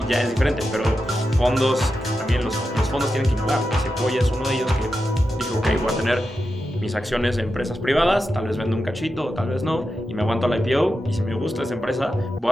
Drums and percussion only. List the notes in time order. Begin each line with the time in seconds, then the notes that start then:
0.02 closed hi-hat
0.12 open hi-hat, shaker
0.26 closed hi-hat, shaker
0.36 kick, closed hi-hat, shaker
0.49 closed hi-hat
0.60 open hi-hat, shaker
0.73 closed hi-hat, shaker
0.85 kick, clap, closed hi-hat, shaker
0.97 closed hi-hat
1.09 open hi-hat, high woodblock, shaker
1.21 closed hi-hat, shaker
1.33 kick, closed hi-hat, shaker
1.45 closed hi-hat, shaker
1.56 open hi-hat, high woodblock, shaker
1.69 closed hi-hat, shaker
1.81 kick, clap, closed hi-hat, shaker
1.93 closed hi-hat
2.05 open hi-hat, shaker
2.17 closed hi-hat, shaker
2.28 kick, closed hi-hat, shaker
2.41 closed hi-hat
2.53 open hi-hat, shaker
2.65 closed hi-hat, shaker
2.77 kick, clap, closed hi-hat, shaker
2.89 closed hi-hat
3.00 open hi-hat, high woodblock, shaker
3.13 closed hi-hat, shaker
3.25 kick, closed hi-hat, shaker
3.37 closed hi-hat, shaker
3.48 open hi-hat, high woodblock, shaker
3.61 closed hi-hat, shaker
3.73 kick, clap, closed hi-hat, shaker
3.85 closed hi-hat
3.97 open hi-hat, shaker
4.09 closed hi-hat, shaker
4.21 kick, closed hi-hat, shaker
4.33 closed hi-hat, shaker
4.45 open hi-hat, shaker
4.57 closed hi-hat, shaker
4.69 kick, clap, closed hi-hat, shaker
4.81 closed hi-hat, shaker
4.93 open hi-hat, high woodblock, shaker
5.05 closed hi-hat, shaker
5.16 kick, closed hi-hat, shaker
5.29 closed hi-hat, shaker
5.41 open hi-hat, high woodblock, shaker
5.53 closed hi-hat, shaker
5.65 kick, clap, closed hi-hat, shaker
5.77 closed hi-hat, high tom, shaker
5.89 open hi-hat, mid tom, shaker
6.01 closed hi-hat, mid tom, shaker
6.13 crash
6.37 mid tom
6.73 mid tom
7.21 mid tom
7.33 mid tom
8.29 mid tom
8.65 mid tom
9.37 mid tom
10.21 mid tom
10.57 mid tom
11.05 mid tom
11.17 mid tom
12.13 mid tom